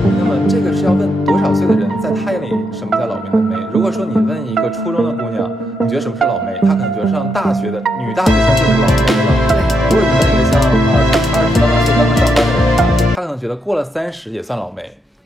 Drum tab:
HH |----------------|----------------|----------------|----------------|
SD |----------------|----------------|----------------|----------------|

HH |----------------|x--x--xx----x-x-|x--x--xx-----xx-|x--x--xx----x-x-|
SD |----------------|--------o-------|------------o---|--------o-------|